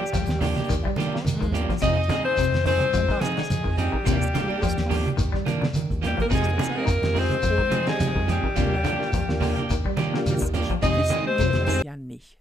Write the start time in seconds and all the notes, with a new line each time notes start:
Already playing: G3 G4
0.12 D#2 F3, kick, snare, closed hi-hat, high conga, shekere
0.27 D#2, snare
0.41 D3 F3 A#3 D4 G4, open hi-hat, high conga, low conga, shekere
0.56 A#3 D4 G4, snare, closed hi-hat, high conga
0.69 D#2 D#3, kick, closed hi-hat, high conga, shekere
0.85 G3, kick
0.96 D#3 F3 A#3 D4 G4, closed hi-hat, high conga, shekere
1.01 snare
1.16 snare
1.24 D#3, closed hi-hat, high conga, shekere
1.41 D#2 D#3, kick, closed hi-hat
1.52 F3 A#3 D4 G4, closed hi-hat, low conga, shekere
1.69 F3, kick, snare, closed hi-hat
1.81 F2 C3 C4 D#4 G#4 D#5, kick, closed hi-hat, high conga, shekere
2.09 D3 C4 D#4 G#4, snare, closed hi-hat, high conga, low conga, shekere
2.24 C4 D#4 G#4 C5
2.37 F2 C3, kick, closed hi-hat, high conga, shekere
2.52 F2, snare, closed hi-hat
2.66 D#3 C4 D#4 G#4 C5, open hi-hat, high conga, low conga, shekere
2.80 closed hi-hat, high conga
2.93 F2 F3, kick, snare, closed hi-hat, high conga, shekere
3.09 D#3, kick, snare
3.21 F3 G#3 C4 D#4 G#4, snare, closed hi-hat, high conga, shekere
3.37 D3, snare, closed hi-hat
3.50 F3, closed hi-hat, high conga, shekere
3.64 F2 D#3, kick
3.77 G3 C4 D#4 G4 G#4, closed hi-hat, low conga, shekere
3.92 D#3, kick
4.05 D#2 C3 F3 A#3 D4 G4, kick, closed hi-hat, shekere
4.34 D3 F3 A#3 D4 G4, snare, closed hi-hat, high conga, low conga, shekere
4.48 A#3 D4 G4
4.62 D#2 F3, kick, closed hi-hat, high conga, shekere
4.78 D#2, snare
4.89 D3 F3 A#3 D4 G4, open hi-hat, low conga, shekere
5.06 closed hi-hat, high conga
5.17 D#2 D#3, kick, closed hi-hat, high conga, shekere
5.32 G3, kick, snare
5.45 D#3 F3 A#3 D4, muted clean electric guitar stroke, snare, closed hi-hat, high conga, shekere
5.61 D3, snare, high conga
5.73 D#3, closed hi-hat, high conga, shekere
5.90 D#2, kick, closed hi-hat
6.02 F3 A#3 G4, muted clean electric guitar stroke, closed hi-hat, low conga, shekere
6.06 G3 G4
6.17 F3 A#3, kick, closed hi-hat
6.22 A#4
6.30 F2 C3 F3 G#3 C4 D#4 G4 G#4, kick, closed hi-hat, high conga, shekere
6.35 G#3 G#4
6.57 D3 F3 C4 D#4 G#4, closed hi-hat, high conga, shekere
6.62 snare
6.72 G#3 C4 D#4 G4 G#4
6.78 A#3 A#4
6.86 F2 D#3, kick, closed hi-hat, high conga, shekere
7.02 F2 G#3 C4 D#4 G4, snare, closed hi-hat
7.14 D#3 F3 C4 G#4, muted clean electric guitar stroke, open hi-hat, low conga, shekere
7.19 C4 C5
7.30 closed hi-hat, high conga
7.42 F2 F3, kick, closed hi-hat, high conga, shekere
7.58 D#3, kick
7.70 F3 C4 D#4 G#4, closed hi-hat, high conga, shekere
7.87 D3 G#3 C4 D#4 G4 G#4, snare, closed hi-hat
7.99 F3, closed hi-hat, high conga, low conga, shekere
8.15 F2 D#3, kick
8.27 F3 C4 G#4, muted clean electric guitar stroke, closed hi-hat, low conga, shekere
8.31 G3 G4
8.43 D#3, kick
8.55 D#2 C3 F3 A#3 D4 F4 G4, kick, closed hi-hat, high conga, shekere
8.83 D3 F3 A#3 D4 G4, closed hi-hat, high conga, low conga, shekere
8.99 A#3 D4 F4 G4, snare
9.13 D#2 F3, kick, closed hi-hat, high conga, shekere
9.28 D#2 A#3 D4 F4 G4, snare
9.40 D3 F3 A#3 D4 G4, open hi-hat, high conga, low conga, shekere
9.56 A#3 D4 G4, closed hi-hat, high conga
9.69 D#2 D#3, kick, closed hi-hat, high conga, shekere
9.85 G3, kick
9.97 D#3 F3 A#3 D4 G4, snare, closed hi-hat, high conga, shekere
10.13 D3 A#3 D4 F4 G4, snare
10.26 D#3, closed hi-hat, high conga, shekere
10.40 D#2 D#3, kick, closed hi-hat
10.54 F3 A#3 D4 G4, closed hi-hat, low conga, shekere
10.69 F3, kick, closed hi-hat
10.81 F2 C3 D#3 G#3 C4 D#4 G4 G#4 D#5, kick, snare, closed hi-hat, high conga, shekere
11.10 D3 D#3 G#3 C4 G#4, snare, closed hi-hat, high conga, shekere
11.23 G#3 C4 D#4 G4 C5
11.38 F2 C3, kick, closed hi-hat, shekere
11.53 F2 G#3 C4 D#4 G4, snare, closed hi-hat
11.65 D#3 G#3 C4 G#4 C5, open hi-hat, low conga, shekere